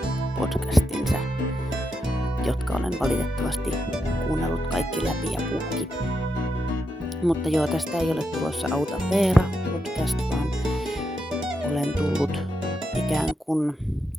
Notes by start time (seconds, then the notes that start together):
0.01 C2 C3 E3 G3 C4 E4 A4
0.36 C3 E3 G3 C4 E4 A4
0.58 G3 C4 E4 A4
0.70 C3 E3 G3 C4 E4 A4
0.90 G3 C4 E4 G4 A4 B4
1.03 C2 C3 E3 G3 C4 E4 A4
1.07 C5
1.38 C3 E3 G3 C4 E4 A4
1.59 G3 C4 E4 A4
1.70 C3 E3 G3 C4 E4 A4 C5 E5
1.91 G3 C4 E4 A4 C5
2.03 B1 B2 F#3 A3 D#4 F#4 B4
2.37 B2 F#3 A3 D#4 F#4
2.58 A3 D#4 F#4
2.70 B2 F#3 A3 D#4 F#4
2.91 A3 D#4 F#4 A4 C5
3.02 G1 D3 F#3 B3 D4 G4 B4 D5
3.37 D3 F#3 B3 D4 G4
3.57 B3 D4 G4
3.70 D3 F#3 B3 D4 G4 B4 E5
3.90 B3 D4 G4 B4 D5
4.02 E1 E3 B3 D4 G#4 B4 E5
4.37 E3 B3 D4 G#4
4.57 B3 D4 G#4
4.70 E3 B3 D4 G#4 E5 G#5
4.90 B3 D4 G#4 B4
5.02 A1 E3 G3 C4 E4 A4 C5
5.24 F#4 A4
5.36 E3 G3 C4 E4 G4 A4 B4
5.57 C4 E4 A4 C5
5.70 E3 G3 C4 E4 A4 D5
5.90 C4 E4 A4 B4 D#5
6.00 B1 B2 F#3 A3 D#4 F#4
6.35 B2 F#3 A3 D#4 F#4
6.55 A3 D#4 F#4
6.67 B2 F#3 A3 D#4 F#4
6.88 A3 D#4 F#4
7.00 E2 E3 B3 D4 G4
7.34 E3 B3 D4 G4
7.54 B3 D4 G4 E5
7.66 E3 B3 D4 G4 D5
7.86 B3 D4 G4 C5
7.99 E2 E3 G3 C4 E4 B4
8.21 A4
8.32 E3 G3 C4 E4 G4 B4
8.52 C4 E4 F#4 B4
8.65 E3 G3 C4 E4 G4 B4
8.85 C4 E4 A4 B4
8.98 F#2 C#3 E3 A#3 C#4 F#4 A#4
9.12 B4
9.23 A#4
9.32 C#3 E3 A#3 C#4 F#4 G#4
9.51 A#3 C#4 F#4
9.64 C#3 E3 A#3 C#4 E4 F#4
9.84 A#3 C#4 F#4 G#4
9.96 B1 B2 F#3 A3 D#4 F#4
10.19 A4
10.31 B2 F#3 A3 D#4 F#4 B4
10.51 A3 D#4 F#4 G#4
10.64 B2 F#3 A3 D#4 F#4 A4
10.84 A3 D#4 F#4 G#4
10.95 E2 E3 B3 D4 G4
11.18 B4
11.31 E3 B3 D4 G4 D5
11.42 F#5
11.50 B3 D4 G4 E5
11.63 E3 B3 D4 G4 D5
11.83 B3 D4 G4 B4
11.94 F#2 C#3 E3 A#3 C#4 F#4 A#4
12.15 F#4
12.28 C#3 E3 A#3 C#4 F#4
12.49 A#3 C#4 F#4
12.61 C#3 E3 A#3 C#4 F#4 C#5
12.81 A#3 C#4 F#4 E5
12.93 B1 B2 F#3 A3 D#4 F#4 D#5
13.14 E5
13.27 C2 F#5